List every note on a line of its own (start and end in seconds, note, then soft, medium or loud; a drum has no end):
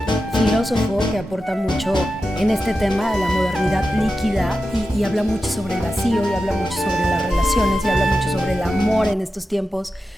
0.00 0.10 A5 medium
0.07 0.18 A1 medium
0.07 0.16 A3 loud
0.07 0.16 C4 medium
0.07 0.16 D#4 loud
0.07 1.15 G5 medium
0.07 kick medium
0.07 snare medium
0.33 0.44 A1 medium
0.33 0.42 A3 loud
0.33 0.42 C4 loud
0.33 0.42 D#4 loud
0.33 kick medium
0.33 snare medium
0.44 0.56 A1 loud
0.44 0.55 A3 medium
0.44 0.55 C4 medium
0.44 0.55 D#4 medium
0.44 kick medium
0.44 snare medium
0.74 0.85 A1 medium
0.74 0.83 A3 loud
0.74 0.83 C4 loud
0.74 0.83 D#4 loud
0.74 kick medium
0.74 snare medium
0.98 1.10 A1 loud
0.98 1.09 A3 medium
0.98 1.08 C4 medium
0.98 1.09 D#4 loud
0.98 kick medium
0.98 snare medium
1.41 1.55 F#5 medium
1.53 1.70 E5 medium
1.68 1.78 D2 loud
1.68 1.77 C4 medium
1.68 1.77 D4 medium
1.68 1.77 F#4 medium
1.68 1.82 F#5 medium
1.68 kick medium
1.68 snare medium
1.82 1.94 A5 medium
1.93 2.04 D2 loud
1.93 2.03 C4 loud
1.93 2.03 D4 medium
1.93 2.03 F#4 medium
1.93 2.20 A5 loud
1.93 kick medium
1.93 snare medium
2.22 2.67 G1 medium
2.22 2.73 G3 medium
2.22 2.38 B3 medium
2.22 2.38 D4 medium
2.22 2.38 F#4 medium
2.22 2.49 F#5 medium
2.22 kick medium
2.22 ride medium
2.36 cross-stick medium
2.48 2.73 B3 medium
2.48 2.74 D4 medium
2.48 2.74 F#4 medium
2.48 3.03 G5 loud
2.48 ride medium
2.60 kick medium
2.60 cross-stick medium
2.60 ride soft
2.75 2.98 G1 medium
2.75 3.26 D3 medium
2.75 kick medium
2.75 ride medium
2.89 3.12 B3 medium
2.89 3.12 D4 medium
2.89 3.12 F#4 medium
2.89 cross-stick medium
3.01 3.57 B5 loud
3.01 ride medium
3.14 3.24 B3 medium
3.14 3.24 D4 medium
3.14 3.24 F#4 medium
3.14 kick medium
3.14 ride medium
3.29 3.63 D2 loud
3.29 3.80 G3 medium
3.29 3.45 B3 soft
3.29 3.45 D4 soft
3.29 3.45 F#4 medium
3.29 kick medium
3.29 cross-stick medium
3.29 ride soft
3.54 3.80 B3 medium
3.54 3.81 D4 medium
3.54 3.81 F#4 medium
3.54 4.10 G5 loud
3.54 cross-stick medium
3.54 ride soft
3.65 3.78 D2 loud
3.65 kick medium
3.65 ride medium
3.82 4.28 D2 loud
3.82 4.34 D3 medium
3.82 kick medium
3.82 cross-stick medium
3.82 ride medium
3.97 4.32 B3 medium
3.97 4.32 D4 medium
3.97 4.33 F#4 medium
4.08 4.36 F#5 medium
4.08 cross-stick medium
4.08 ride soft
4.21 kick medium
4.21 ride soft
4.36 4.82 C2 medium
4.36 4.87 C3 medium
4.36 4.59 A#3 medium
4.36 4.59 E4 medium
4.36 4.59 G4 medium
4.36 4.86 E5 medium
4.36 kick medium
4.36 ride soft
4.50 cross-stick medium
4.62 4.88 A#3 medium
4.62 4.88 E4 medium
4.62 4.88 G4 medium
4.62 ride medium
4.74 kick medium
4.74 cross-stick medium
4.74 ride medium
4.89 5.13 C2 medium
4.89 5.41 G2 medium
4.89 kick medium
4.89 ride soft
5.03 5.26 A#3 medium
5.03 5.26 E4 medium
5.03 5.26 G4 medium
5.03 cross-stick medium
5.16 ride medium
5.28 5.38 A#3 medium
5.28 5.38 E4 medium
5.28 5.38 G4 medium
5.28 kick medium
5.28 ride medium
5.43 5.77 G2 medium
5.43 5.94 C3 soft
5.43 5.59 A#3 medium
5.43 5.59 E4 medium
5.43 5.59 G4 medium
5.43 kick medium
5.43 cross-stick medium
5.43 ride soft
5.68 5.94 A#3 medium
5.68 5.95 E4 medium
5.68 5.95 G4 medium
5.68 5.81 F#5 medium
5.68 cross-stick medium
5.68 ride soft
5.80 5.93 G2 loud
5.80 5.95 E5 medium
5.80 kick medium
5.80 ride soft
5.96 6.48 G2 medium
5.96 6.42 G2 medium
5.96 6.09 G5 loud
5.96 kick medium
5.96 cross-stick medium
5.96 ride soft
6.11 6.46 A#3 medium
6.11 6.47 E4 medium
6.11 6.47 G4 medium
6.11 6.22 A#5 loud
6.23 6.52 A#5 medium
6.23 cross-stick medium
6.23 ride soft
6.35 kick medium
6.35 ride soft
6.50 6.96 F2 medium
6.50 7.01 F3 medium
6.50 6.66 C4 medium
6.50 6.66 D4 medium
6.50 6.66 A4 medium
6.50 6.69 G5 medium
6.50 kick medium
6.50 ride medium
6.64 cross-stick medium
6.70 6.78 B5 medium
6.76 7.13 C4 medium
6.76 7.13 D4 medium
6.76 7.13 A4 medium
6.76 7.29 A5 loud
6.76 ride medium
6.89 kick medium
6.89 cross-stick medium
6.89 ride medium
7.04 7.27 F2 medium
7.04 7.55 C3 medium
7.04 kick medium
7.04 ride medium
7.18 7.40 C4 medium
7.18 7.40 D4 medium
7.18 7.40 A4 medium
7.18 cross-stick medium
7.30 7.80 C6 loud
7.30 ride medium
7.42 7.52 C4 medium
7.42 7.53 D4 medium
7.42 7.53 A4 medium
7.42 kick medium
7.42 ride medium
7.57 7.92 C2 medium
7.57 8.08 F3 soft
7.57 7.73 C4 soft
7.57 7.73 D4 soft
7.57 7.74 A4 medium
7.57 kick medium
7.57 cross-stick medium
7.57 ride medium
7.84 8.20 C4 medium
7.84 8.20 D4 medium
7.84 8.20 A4 medium
7.84 8.34 A5 loud
7.84 cross-stick medium
7.84 ride soft
7.94 8.07 C2 loud
7.94 kick medium
7.94 ride medium
8.11 8.57 C2 loud
8.11 8.62 C3 soft
8.11 kick medium
8.11 cross-stick medium
8.11 ride soft
8.25 8.61 C4 medium
8.25 8.61 D4 medium
8.25 8.61 A4 medium
8.37 8.62 G5 medium
8.37 cross-stick medium
8.37 ride soft
8.50 kick medium
8.50 ride soft
8.65 9.10 F#2 loud
8.65 9.13 F#3 medium
8.65 8.87 C4 medium
8.65 8.87 E4 medium
8.65 8.88 A4 medium
8.65 9.13 F#5 medium
8.65 kick medium
8.65 ride medium
8.79 cross-stick medium
8.90 9.07 C4 medium
8.90 9.07 E4 medium
8.90 9.07 A4 medium
8.90 ride soft
9.03 kick medium
9.03 cross-stick medium
9.03 ride soft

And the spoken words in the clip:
filósofo que aporta mucho en este tema de la modernidad líquida y, y habla mucho sobre el vacío y habla mucho sobre las relaciones y habla mucho sobre el amor en estos tiempos.